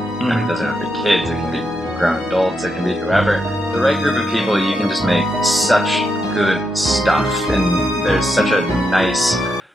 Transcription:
Already playing: G#1 G#2 B3 D#4 G#4 D#5 B5
0.28 B3 D#4 G#4
0.58 G#1 G#2 A#3 B3 D#4 A#5
0.92 B3 D#4 G#4
1.21 E1 E2 D#3 G#3 B3 E4 G#5
1.54 B3 D#4 B4
1.85 E1 E2 F#3 B3 D#4 F#5
2.18 B3 D#4 B4
2.47 E1 E2 E3 B3 D#4 E5
2.79 G#3 B3 D#4 B4 G#5
3.10 G1 G2 D#3 A#3 D#4 D#5 A#5
3.45 A#3 D#4 D#5
3.75 G1 G2 A#3 D#4 D#6
4.07 A#3 D#4 D#5
4.39 G1 G2 A#3 C#4 D#4 C#6
4.71 A#3 D#4 D#5
5.00 G#1 G#2 D#3 G#3 B3 B5
5.32 G#3 D#4 D#5
5.62 G#1 G#2 G#3 A#3 D#4 A#5
5.94 G#3 D#4 D#5
6.23 G#1 G#2 G#3 D#4 G#5
6.55 G#3 D#4 D#5
6.83 C2 C3 D#3 G#3 C4 D#4 D#5 C6
7.17 C2 C3 G#3 D#4 D#5
7.46 C2 C3 G#3 D#4 D#5 D#6
7.77 C2 C3 G#3 D#4 D#5
8.05 C2 C3 G#3 C#4 D#4 C#6
8.37 C2 C3 G#3 D#4 D#5
8.67 B1 B2 F3 G#3 B3 C#4 F4 C#5 B5
8.98 B1 B2 G#3 C#4 F4 C#5
9.30 B1 B2 C#4 D4 F4 D6

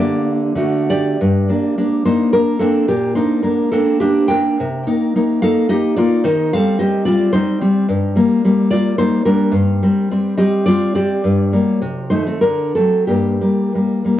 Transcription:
Already playing: D3 A#3
0.00 G4 D5
0.55 D3 A3 F#4
0.90 G4 D5
1.21 G2
1.49 A#3 D4
1.78 A#3 D4
2.05 A#3 D4 D#4 C5
2.33 A#3 D4 A#4
2.59 A#3 C4 D4 A4
2.88 A#2 A#3 G4
3.15 A#3 D4 D#4 C5
3.42 A#3 D4 A#4
3.71 A#3 C4 D4 A4
4.00 A#3 D4 G4
4.28 A#3 D4 A#4 G5
4.60 C3
4.87 A#3 D#4
5.15 A#3 D#4
5.42 A#3 D#4 A4 F5
5.69 A#3 D#4 G4 D#5
5.96 A#3 D#4 F4 D5
6.24 D#3 D#4 C5
6.53 G3 C4 A4 F5
6.79 G3 C4 G4 D#5
7.05 G3 C4 F4 D5
7.33 G3 C4 D#4 C5
7.61 G3 C4
7.89 G2
8.15 G3 A#3
8.44 G3 A#3
8.70 G3 A#3 F4 D5
8.98 G3 A#3 D#4 C5
9.25 G3 A#3 D4 A#4
9.52 G2
9.83 G3 C4
10.11 G3 C4
10.37 G3 C4 G4 D#5
10.66 G3 C4 F4 D5
10.95 G3 C4 G4 D5
11.24 G2
11.53 G3 A#3
11.82 C3
12.10 D#3 A3 D#4 C5
12.27 C4 A4
12.41 D3 D4 A#4
12.75 F#3 A3 C4 A4
13.07 G2 A#3 G4
13.41 G3 A#3
13.75 G3 A#3
14.05 G3 A#3

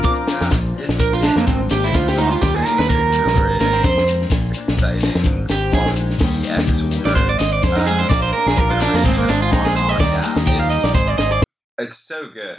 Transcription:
Already playing: A#2 D4 F4 A#4 F5 A#5 D6
0.03 F3 D6, kick, high tom, shekere
0.28 snare, shekere
0.41 F2, snare
0.51 A#1 A#2, kick, snare, shekere
0.78 D4
0.89 A#1, snare
0.99 C3 A#4, kick, shekere
1.13 F4
1.23 A#2 D4, snare, shekere
1.36 F2 A#3, snare
1.47 G#1 G#2 C4, kick, shekere
1.70 G#1 A#3 G4, snare, shekere
1.84 C4 E4
1.93 D2 F4, kick, snare, shekere
1.97 D#4
2.08 G4, snare
2.18 G#3 D#4, shekere
2.31 F4
2.41 D#2 D#3 G3 A#3 G4, kick, snare, shekere
2.46 D#4
2.55 G#4
2.65 A#3 A#4, shekere
2.78 D#2 B4, snare
2.89 F3 A#4, kick, shekere
3.13 G3, shekere
3.26 A#1, snare
3.35 G#1 G#2, kick, shekere
3.60 G#1 A#3 A#4, snare, shekere
3.73 C4
3.84 F2 G2 C5, kick, snare, shekere
3.98 snare
4.08 G#2, shekere
4.22 snare
4.30 A#1 A#2, kick, snare, shekere
4.54 D4, shekere
4.68 A#1, snare
4.78 A#4, kick, shekere
5.00 F3, snare, shekere
5.15 F2, snare
5.24 G#1 G#2, kick, shekere
5.49 G#1 C4 G4, snare, shekere
5.72 A#1 D#4 G#4, kick, snare, shekere
5.86 snare
5.96 G#3, shekere
6.10 snare
6.18 D#2, kick, snare, shekere
6.24 D#3 G3 A#3 D#4 G4
6.44 shekere
6.49 A#3
6.57 D#2, snare
6.67 kick, shekere
6.73 G4
6.91 shekere
6.95 G3
7.05 A1 D5, snare
7.15 G#1 G#2 C5, kick, shekere
7.29 D5
7.39 G#1 C4 D#5, snare, shekere
7.53 D5
7.63 F2 G#4 C5, kick, snare, shekere
7.76 D#4, snare
7.86 G#3 G#4, shekere
7.99 C5, snare
8.09 A#1 A#2 D5 F5 A#5 D6, kick, snare, shekere
8.22 C5, snare
8.33 A#4
8.38 D4
8.46 A#1 G#4, snare
8.57 F4 A#4, kick, shekere
8.70 F4
8.80 D4, snare, shekere
8.84 F3
8.94 F2 A#3, snare
9.04 G#1 G#2 C4 G#5 C6 D#6, kick, shekere
9.08 G#3 C4 D#4 G#4
9.18 A#3
9.28 G#1 C4 D4, snare, shekere
9.42 F4
9.52 A#1 D#4 G#4, kick, snare, shekere
9.65 G#4, snare
9.76 G#3 C5, shekere
9.89 D#5, snare
9.98 D#2 D#3 G3 D5, kick, snare, shekere
10.02 A#3 D#4 G4 G5 A#5
10.13 snare
10.23 A#3, shekere
10.36 D#2, snare
10.46 F3 G5, kick, shekere
10.60 F5
10.70 G3 D#5, shekere
10.83 A#1 D5, snare
10.94 G#1 G#2 C5 G#5 C6, kick, shekere
11.08 D5
11.18 G#1 C4 D#5, snare
11.32 D5

